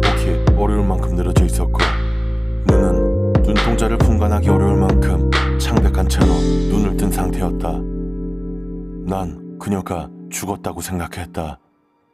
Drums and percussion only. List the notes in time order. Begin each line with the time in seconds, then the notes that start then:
0.04 clap
0.48 kick
1.36 kick
1.81 clap
2.69 kick
3.35 kick
3.57 clap
4.00 kick
4.89 kick
5.34 clap
5.77 kick
6.22 kick, crash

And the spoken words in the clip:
보기 어려울 만큼 늘어져 있었고 눈은 눈동자를 분간하기 어려울 만큼 창백한 채로 눈을 뜬 상태였다. 난 그녀가 죽었다고 생각했다.